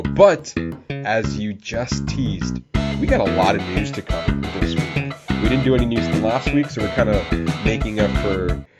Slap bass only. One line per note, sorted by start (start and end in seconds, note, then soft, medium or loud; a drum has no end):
0.04 0.19 C#2 medium
0.56 0.69 E2 medium
0.90 1.03 C#3 medium
1.24 1.37 C#2 medium
1.73 muted slap bass stroke soft
1.91 2.04 C#2 medium
2.07 2.35 G#1 medium
2.41 2.56 B1 medium
2.75 3.18 C#2 medium
3.26 3.40 E2 loud
3.42 3.57 E2 loud
3.77 3.91 C#3 loud
4.10 muted slap bass stroke medium
4.28 4.41 C#2 medium
4.62 4.75 E2 medium
4.96 5.09 C#3 loud
5.30 5.45 C2 medium
5.45 5.88 C#2 loud
5.97 6.10 E2 loud
6.13 6.28 E2 medium
6.46 6.61 C#3 loud
6.81 muted slap bass stroke soft
6.98 7.11 C#2 medium
7.32 7.45 E2 medium
7.66 7.79 C#3 loud
7.99 8.15 C2 medium
8.15 8.58 C#2 loud